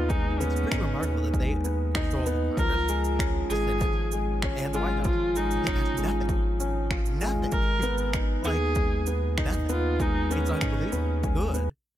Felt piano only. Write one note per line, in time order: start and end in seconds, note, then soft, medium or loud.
0.00 0.10 G#3 medium
0.00 0.40 B3 loud
0.00 0.71 D#4 loud
0.10 0.27 G#3 medium
0.40 0.70 B3 loud
0.71 1.01 D#4 medium
1.02 1.32 B3 medium
1.33 1.63 G#3 medium
1.64 1.94 B3 medium
1.95 2.25 D#4 loud
2.27 2.56 B3 loud
2.58 2.75 F3 loud
2.89 3.18 G#3 loud
3.20 3.49 C#4 medium
3.51 3.80 G#3 medium
3.82 4.11 F3 medium
4.13 4.42 G#3 medium
4.44 4.73 C#4 loud
4.74 5.03 G#3 loud
5.05 5.23 F3 loud
5.36 5.66 G#3 medium
5.67 5.96 C#4 medium
5.98 6.27 G#3 medium
6.29 6.58 F3 medium
6.60 6.89 C#4 medium
6.91 7.20 F4 medium
7.22 7.51 G#3 medium
7.52 7.70 G#3 medium
7.83 8.13 B3 loud
8.14 8.43 D#4 medium
8.45 8.74 B3 medium
8.76 9.06 G#3 medium
9.07 9.37 B3 medium
9.38 9.67 D#4 loud
9.69 9.98 B3 loud
10.00 10.17 G#3 loud
10.31 10.60 B3 medium
10.61 10.91 D#4 medium
10.92 11.22 B3 medium
11.24 11.53 G#3 medium
11.54 11.70 B3 medium